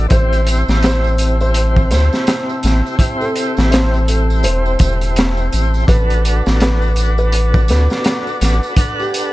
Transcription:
Already playing: E6
0.08 A1 C4 E4 G4 C5 A5, kick, closed hi-hat, tambourine
0.14 C5
0.33 closed hi-hat, tambourine
0.47 closed hi-hat, tambourine
0.68 A1, snare, tambourine
0.83 C5, snare, closed hi-hat, tambourine
1.04 tambourine
1.17 C4 E4 G4, closed hi-hat, tambourine
1.22 C5
1.41 C5, tambourine
1.54 closed hi-hat, tambourine
1.76 kick, tambourine
1.91 D2 C5, snare, closed hi-hat, tambourine
2.13 snare, tambourine
2.27 snare, closed hi-hat, tambourine
2.49 tambourine
2.63 A1, snare, closed hi-hat, tambourine
2.86 tambourine
2.98 C4 E4 G4, kick, closed hi-hat, tambourine
3.03 C5
3.20 A4, tambourine
3.36 closed hi-hat, tambourine
3.57 A1, snare, tambourine
3.71 C5, snare, closed hi-hat, tambourine
3.94 tambourine
4.06 C4 E4 G4 A4, closed hi-hat, tambourine
4.11 C5
4.30 tambourine
4.43 E1 C5, closed hi-hat, tambourine
4.66 tambourine
4.79 E1, kick, closed hi-hat, tambourine
5.01 closed hi-hat, tambourine
5.16 snare, closed hi-hat, tambourine
5.37 tambourine
5.53 A1, closed hi-hat, tambourine
5.74 tambourine
5.87 A1 D4 F#4 A4 B4 F#5 D6, kick, closed hi-hat, tambourine
5.92 B4
6.10 closed hi-hat, tambourine
6.25 closed hi-hat, tambourine
6.46 A1, snare, tambourine
6.60 B4, snare, closed hi-hat, tambourine
6.82 tambourine
6.95 D4 F#4 A4, closed hi-hat, tambourine
7.01 B4
7.18 B4, tambourine
7.32 closed hi-hat, tambourine
7.54 kick, tambourine
7.68 D2 B4, snare, closed hi-hat, tambourine
7.90 snare, tambourine
8.04 snare, closed hi-hat, tambourine
8.27 tambourine
8.41 A1, snare, closed hi-hat, tambourine
8.63 tambourine
8.76 D4 A4 F#5, kick, closed hi-hat, tambourine
8.81 B4
8.99 G4, tambourine
9.14 closed hi-hat, tambourine

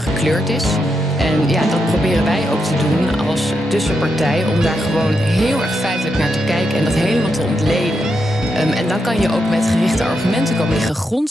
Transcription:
Already playing: F#3 C#4
0.07 F#2 C#3 A4, kick, open hi-hat
0.26 F#2 C#3
0.64 G#2 D#3, kick
0.82 F#2 C#3, open hi-hat
1.20 B1 B2 F#3, kick
1.39 F#2 C#3
1.58 A2 E3 A3, snare, open hi-hat
1.95 F#2 C#3, kick
2.14 C#2 C#3 G#3, kick
2.33 F#2 C#3, open hi-hat
2.52 G#2 D#3
2.71 F#2 C#3
2.76 snare
2.90 B1 B2 F#3, floor tom
3.09 C#2 G#2 C#3 C#4 G#4 D#5, kick, crash
3.49 crash
3.86 D#2 A#2 D#3 B4, kick, crash
4.24 C#2 G#2, crash
4.43 C#2 G#2
4.61 C#2 G#2 C#3 C#5, kick, snare, crash
5.00 C#2 G#2, crash
5.38 B1 B2 F#3 B3 F#4 B4 C#5, kick, crash
5.77 crash
6.13 C#2 G#2 C#3 C#4 G#4 C#5 E5, kick, crash
6.53 crash
6.90 D#2 A#2 D#3, kick, crash
7.28 C#2 G#2, crash
7.47 C#2 G#2
7.65 C#2 G#2 C#3 E5, kick, snare, crash
8.04 C#2 G#2 F#5, crash
8.42 B1 B2 F#3 B3 F#4 C#5, kick, crash
8.81 crash
9.18 A2 E3 A3 E4 B4, kick, crash
9.57 crash
9.94 B1 B2 F#3 B3 B4, kick, crash
10.32 A2 E3, crash
10.51 A2 E3
10.69 A2 E3 A3 C#5, kick, crash
10.73 snare

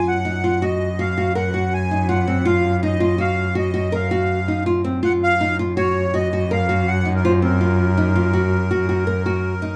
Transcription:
Already playing: F#2 F4
0.07 F#5
0.25 D#4
0.44 F4
0.62 F#4 D#5
0.99 F#4 F5
1.18 F#4
1.35 A#4 F#5
1.54 F#4
1.74 G#5
1.91 D#4
2.08 F4 F#5
2.27 C4
2.45 F4 F5
2.83 D#4 D#5
3.00 F4
3.18 F#4 F5
3.55 F#4 D#5
3.74 F#4
3.92 A#4 F5
4.11 F#4
4.48 D#4
4.66 F4
4.84 C4
5.03 F#2 F4 F#5
5.23 F5
5.41 D#4
5.59 F4
5.77 F#4 C#5
6.14 F#4 D#5
6.33 F#4
6.51 A#4 F5
6.69 F#4
6.88 F#5
7.05 D#4
7.15 A#4
7.25 F4 C5
7.42 C4 A#4
7.61 F4
7.97 D#4
8.15 F4
8.33 F#4
8.71 F#4
8.89 F#4
9.07 A#4
9.26 F#4
9.62 D#4

